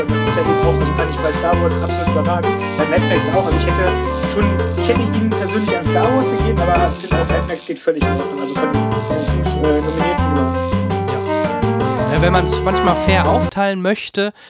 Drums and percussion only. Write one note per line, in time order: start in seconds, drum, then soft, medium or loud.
0.08 cowbell medium
0.08 low agogo medium
0.08 short guiro medium
0.08 maracas soft
0.26 cowbell loud
0.26 high conga soft
0.26 low conga medium
0.26 low agogo loud
0.26 long guiro medium
0.26 claves medium
0.26 maracas medium
0.45 high conga soft
0.45 low conga medium
0.45 maracas soft
0.62 cowbell medium
0.62 high conga soft
0.62 low timbale medium
0.62 low agogo medium
0.62 short guiro medium
0.62 maracas medium
0.80 cowbell medium
0.80 high conga medium
0.80 short guiro medium
0.80 maracas soft
0.98 cowbell loud
0.98 high conga soft
0.98 low agogo loud
0.98 long guiro medium
0.98 claves medium
0.98 maracas medium
1.16 high conga soft
1.16 maracas soft
1.34 cowbell medium
1.34 high conga loud
1.34 low timbale medium
1.34 low agogo medium
1.34 short guiro medium
1.34 maracas medium
1.52 high conga soft
1.52 low agogo loud
1.52 short guiro medium
1.52 claves medium
1.52 maracas soft
1.70 cowbell loud
1.70 high conga soft
1.70 long guiro medium
1.70 maracas medium
1.89 high conga soft
1.89 low agogo medium
1.89 maracas soft
2.06 cowbell medium
2.06 high conga medium
2.06 low timbale medium
2.06 low agogo loud
2.06 short guiro medium
2.06 claves medium
2.06 maracas medium
2.25 cowbell medium
2.25 high conga medium
2.25 short guiro medium
2.25 maracas soft
2.43 cowbell loud
2.43 high conga soft
2.43 low agogo medium
2.43 long guiro medium
2.43 maracas medium
2.60 high conga soft
2.60 low agogo loud
2.60 claves medium
2.60 maracas soft
2.78 cowbell medium
2.78 high conga loud
2.78 low timbale medium
2.78 short guiro medium
2.78 maracas medium
2.97 cowbell medium
2.97 low agogo medium
2.97 short guiro medium
2.97 maracas soft
3.15 cowbell loud
3.15 high conga soft
3.15 low conga medium
3.15 low agogo loud
3.15 long guiro medium
3.15 claves medium
3.15 maracas medium
3.33 high conga soft
3.33 low conga medium
3.33 maracas soft
3.51 cowbell medium
3.51 high conga soft
3.51 low timbale medium
3.51 low agogo medium
3.51 short guiro medium
3.51 maracas medium
3.69 cowbell medium
3.69 high conga medium
3.69 short guiro medium
3.69 maracas soft
3.86 cowbell loud
3.86 high conga soft
3.86 low agogo loud
3.86 long guiro medium
3.86 claves medium
3.86 maracas medium
4.05 high conga soft
4.05 maracas soft
4.23 cowbell medium
4.23 high conga loud
4.23 low timbale medium
4.23 low agogo medium
4.23 short guiro medium
4.23 maracas medium
4.41 high conga soft
4.41 low agogo loud
4.41 short guiro medium
4.41 claves medium
4.41 maracas soft
4.59 cowbell loud
4.59 high conga soft
4.59 long guiro medium
4.59 maracas medium
4.77 high conga soft
4.77 low agogo medium
4.77 maracas soft
4.95 cowbell medium
4.95 high conga medium
4.95 low timbale medium
4.95 low agogo loud
4.95 short guiro medium
4.95 claves medium
4.95 maracas medium
5.13 cowbell medium
5.13 high conga medium
5.13 short guiro medium
5.13 maracas soft
5.31 cowbell loud
5.31 high conga soft
5.31 low agogo medium
5.31 long guiro medium
5.31 maracas medium
5.49 high conga soft
5.49 low agogo loud
5.49 claves medium
5.49 maracas soft
5.67 cowbell medium
5.67 high conga loud
5.67 low timbale medium
5.67 short guiro medium
5.67 maracas medium
5.85 cowbell medium
5.85 low agogo medium
5.85 short guiro medium
5.85 maracas soft
6.03 cowbell loud
6.03 high conga soft
6.03 low conga medium
6.03 low agogo loud
6.03 long guiro medium
6.03 claves medium
6.03 maracas medium
6.21 high conga soft
6.21 maracas soft
6.39 cowbell medium
6.39 high conga soft
6.39 low timbale medium
6.39 low agogo medium
6.39 short guiro medium
6.39 maracas medium
6.57 cowbell medium
6.57 high conga medium
6.57 short guiro medium
6.57 maracas soft
6.75 cowbell loud
6.75 high conga loud
6.75 high timbale loud
6.75 long guiro loud
6.75 claves loud
6.75 maracas loud
7.11 cowbell loud
7.11 high conga loud
7.11 high timbale loud
7.11 claves loud
7.11 maracas loud
7.29 cowbell loud
7.29 high conga loud
7.29 high timbale medium
7.29 claves medium
7.29 maracas loud
8.01 cowbell loud
8.01 high conga loud
8.01 high timbale loud
8.01 long guiro loud
8.01 claves loud
8.01 maracas loud
8.19 cowbell loud
8.19 high conga soft
8.19 low agogo medium
8.19 long guiro medium
8.19 maracas medium
8.37 high conga soft
8.37 low agogo loud
8.37 maracas soft
8.55 cowbell medium
8.55 high conga medium
8.55 low timbale medium
8.55 short guiro medium
8.55 maracas medium
8.74 cowbell medium
8.74 low agogo medium
8.74 short guiro medium
8.74 maracas soft
8.91 cowbell loud
8.91 high conga soft
8.91 low conga medium
8.91 low agogo loud
8.91 long guiro medium
8.91 maracas medium
9.10 high conga soft
9.10 low conga medium
9.10 maracas soft
9.27 cowbell medium
9.27 high conga soft
9.27 low timbale medium
9.27 low agogo medium
9.27 short guiro medium
9.27 maracas medium
9.45 cowbell medium
9.45 high conga medium
9.45 short guiro medium
9.45 maracas soft
9.64 cowbell loud
9.64 low agogo loud
9.64 long guiro medium
9.64 maracas medium
9.81 high conga soft
9.81 maracas soft
9.99 cowbell medium
9.99 high conga loud
9.99 low timbale medium
9.99 low agogo medium
9.99 short guiro medium
9.99 maracas medium
10.18 low agogo loud
10.18 short guiro medium
10.18 maracas soft
10.36 cowbell loud
10.36 high conga soft
10.36 long guiro medium
10.36 maracas medium
10.54 high conga soft
10.54 low agogo medium
10.54 maracas soft
10.71 cowbell medium
10.71 high conga medium
10.71 low timbale medium
10.71 low agogo loud
10.71 short guiro medium
10.71 maracas medium
10.90 cowbell medium
10.90 high conga medium
10.90 short guiro medium
10.90 maracas soft
11.08 cowbell loud
11.08 high conga soft
11.08 low agogo medium
11.08 long guiro medium
11.08 maracas medium
11.26 high conga soft
11.26 low agogo loud
11.26 maracas soft
11.44 cowbell medium
11.44 high conga loud
11.44 low timbale medium
11.44 short guiro medium
11.44 maracas medium
11.62 cowbell medium
11.62 low agogo medium
11.62 short guiro medium
11.62 maracas soft
11.80 cowbell loud
11.80 high conga soft
11.80 low conga medium
11.80 low agogo loud
11.80 long guiro medium
11.80 maracas medium
11.99 high conga soft
11.99 low conga medium
11.99 maracas soft
12.16 cowbell medium
12.16 high conga soft
12.16 low timbale medium
12.16 low agogo medium
12.16 short guiro medium
12.16 maracas medium
12.34 cowbell medium
12.34 high conga medium
12.34 short guiro medium
12.34 maracas soft
12.52 cowbell loud
12.52 high conga soft
12.52 low agogo loud
12.52 long guiro medium
12.52 maracas medium
12.70 high conga soft
12.70 maracas soft
12.88 cowbell medium
12.88 high conga loud
12.88 low timbale medium
12.88 low agogo medium
12.88 short guiro medium
12.88 maracas medium
13.06 high conga medium
13.06 low agogo loud
13.06 short guiro medium
13.06 maracas soft
13.18 high conga medium
13.24 cowbell loud
13.24 high timbale medium
13.24 long guiro medium
13.24 maracas medium
13.31 high conga medium
13.42 high conga medium
13.42 high timbale medium
13.42 low agogo medium
13.42 maracas soft